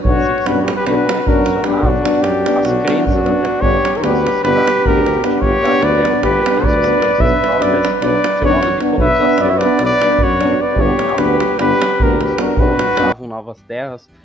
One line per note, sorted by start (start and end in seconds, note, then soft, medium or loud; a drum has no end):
0.03 0.17 B1 medium
0.03 0.22 B3 medium
0.03 0.22 D4 medium
0.03 0.48 F#4 medium
0.03 0.48 C#5 medium
0.03 davul low medium
0.38 davul high soft
0.46 0.68 F#2 medium
0.46 0.62 B3 medium
0.46 0.62 D4 medium
0.46 0.61 F#4 medium
0.46 0.61 B4 medium
0.46 davul high medium
0.61 0.73 G4 medium
0.61 0.75 B4 medium
0.68 davul high medium
0.76 0.87 G4 medium
0.76 0.86 B4 loud
0.85 0.99 B1 medium
0.85 1.02 B3 medium
0.85 1.04 D4 medium
0.85 1.27 F#4 medium
0.85 1.30 B4 medium
0.85 davul high medium
1.09 davul high medium
1.26 1.57 F#2 medium
1.26 1.43 B3 medium
1.26 1.43 D4 medium
1.26 1.67 F#4 medium
1.26 1.67 A#4 medium
1.26 davul low medium
1.46 davul high medium
1.64 1.81 B3 medium
1.64 1.82 D4 medium
1.64 1.85 G4 medium
1.64 1.83 B4 medium
1.64 davul high medium
1.81 1.94 B1 medium
1.81 2.23 D4 medium
1.81 2.23 F#4 medium
1.81 davul low medium
2.05 2.23 B3 medium
2.05 2.22 D4 medium
2.05 davul high medium
2.15 davul high soft
2.22 2.45 F#2 medium
2.22 2.66 D4 medium
2.22 2.66 G4 medium
2.22 davul high medium
2.46 2.64 B3 medium
2.46 2.63 D4 medium
2.46 davul high medium
2.64 2.76 B1 medium
2.64 3.05 D4 medium
2.64 3.06 F#4 loud
2.64 davul high medium
2.87 3.03 B3 medium
2.87 3.03 D4 medium
2.87 davul high medium
3.05 3.36 F#2 medium
3.05 3.63 D4 medium
3.05 3.63 F#4 loud
3.05 davul low medium
3.26 3.40 B3 medium
3.26 3.41 D4 medium
3.26 davul high soft
3.45 davul high medium
3.61 3.74 G1 loud
3.61 3.79 B3 medium
3.61 3.78 D4 medium
3.61 3.98 G4 medium
3.61 3.96 C#5 loud
3.61 davul low medium
3.85 davul high medium
3.95 4.05 A#4 medium
3.95 4.04 C#5 medium
3.95 davul high soft
4.02 4.25 D2 medium
4.02 4.20 B3 medium
4.02 4.18 D4 medium
4.02 4.44 G4 medium
4.02 4.43 B4 loud
4.02 davul high medium
4.27 davul high medium
4.44 4.56 G1 medium
4.44 4.61 B3 medium
4.44 4.61 D4 medium
4.44 4.87 G4 medium
4.44 4.87 B4 loud
4.44 davul high medium
4.68 davul high medium
4.85 5.16 D2 medium
4.85 5.00 B3 medium
4.85 5.00 D4 medium
4.85 5.25 G4 medium
4.85 5.26 A#4 loud
4.85 davul low medium
5.06 davul high medium
5.24 5.40 B3 medium
5.24 5.41 D4 medium
5.24 5.43 G4 medium
5.24 5.43 B4 medium
5.24 davul high medium
5.41 5.54 G1 medium
5.41 5.84 G4 loud
5.41 5.86 C#5 loud
5.41 davul low medium
5.64 5.81 B3 medium
5.64 5.80 D4 medium
5.64 davul high medium
5.75 davul high soft
5.82 6.04 D2 medium
5.82 6.21 B4 medium
5.82 6.24 D5 loud
5.82 davul high medium
5.95 davul high soft
6.05 6.21 B3 medium
6.05 6.22 D4 soft
6.05 davul high medium
6.22 6.36 G1 medium
6.22 6.66 G4 medium
6.22 6.67 B4 loud
6.22 davul high medium
6.22 davul low medium
6.46 6.62 B3 soft
6.46 6.62 D4 soft
6.46 davul high medium
6.54 davul high soft
6.63 6.94 D2 medium
6.63 7.22 B4 medium
6.63 7.22 D5 loud
6.63 davul low medium
6.73 davul high soft
6.84 7.00 B3 medium
6.84 7.00 D4 medium
6.84 davul high medium
6.93 davul high soft
7.02 davul high medium
7.11 davul high soft
7.18 7.31 B1 medium
7.18 7.37 B3 medium
7.18 7.37 D4 medium
7.18 7.64 B4 loud
7.18 7.64 E5 loud
7.18 davul low medium
7.44 davul high medium
7.52 davul high soft
7.60 7.83 F#2 medium
7.60 7.77 B3 medium
7.60 7.79 D4 soft
7.60 7.91 D5 medium
7.60 davul high medium
7.64 8.03 B4 medium
7.85 davul high medium
8.02 8.14 B1 medium
8.02 8.18 B3 medium
8.02 8.19 D4 medium
8.02 8.41 B4 medium
8.02 8.40 D5 loud
8.02 davul high medium
8.24 davul high medium
8.42 8.74 F#2 medium
8.42 8.58 B3 soft
8.42 8.58 D4 medium
8.42 8.80 C#5 loud
8.42 davul low medium
8.46 8.80 F#4 medium
8.63 davul high medium
8.80 8.97 B3 medium
8.80 8.97 D4 medium
8.80 davul high medium
8.98 9.10 B1 medium
8.98 9.41 B4 medium
8.98 9.43 E5 loud
8.98 davul low medium
9.20 9.37 B3 medium
9.20 9.37 D4 medium
9.29 davul high soft
9.38 9.62 F#2 medium
9.38 9.51 B4 medium
9.38 9.52 D5 loud
9.38 davul high medium
9.49 9.59 C#5 medium
9.49 9.59 E5 medium
9.58 9.80 B4 medium
9.58 9.82 D5 loud
9.58 davul high medium
9.62 9.80 B3 medium
9.62 9.79 D4 medium
9.79 9.92 B1 medium
9.79 10.25 B4 medium
9.79 davul high medium
9.85 10.25 D5 loud
10.02 10.20 B3 medium
10.02 10.18 D4 medium
10.02 davul high medium
10.18 10.51 F#2 medium
10.18 davul low medium
10.23 10.62 F#4 medium
10.23 10.63 C#5 loud
10.40 10.58 B3 medium
10.40 10.55 D4 medium
10.40 davul high medium
10.61 10.82 B4 medium
10.61 10.82 D5 medium
10.76 10.90 G1 loud
10.76 10.95 B3 medium
10.76 10.94 D4 medium
10.76 davul low medium
10.80 11.20 G4 medium
10.80 11.20 C#5 loud
10.99 davul high medium
11.09 davul high soft
11.18 11.41 D2 medium
11.18 11.36 B3 medium
11.18 11.34 D4 medium
11.18 11.58 G4 medium
11.18 11.59 B4 medium
11.18 davul high medium
11.40 davul high medium
11.59 11.72 G1 medium
11.59 11.77 B3 medium
11.59 11.76 D4 medium
11.59 12.01 G4 medium
11.59 12.04 B4 loud
11.59 davul high medium
11.82 davul high medium
11.99 12.31 D2 medium
11.99 12.15 B3 medium
11.99 12.17 D4 medium
11.99 12.22 G4 medium
11.99 12.25 A#4 loud
11.99 davul low medium
12.21 12.39 G4 medium
12.21 12.40 B4 medium
12.21 davul high medium
12.38 12.56 B3 medium
12.38 12.55 D4 medium
12.38 12.58 F#4 medium
12.38 davul high medium
12.43 12.61 A#4 medium
12.56 12.69 B1 medium
12.56 12.74 B3 medium
12.56 12.74 D4 medium
12.56 13.12 F#4 medium
12.56 13.12 B4 loud
12.56 davul low medium
12.79 davul high medium
12.97 13.12 F#2 medium
12.97 13.12 B3 medium
12.97 13.12 D4 medium
12.97 davul high medium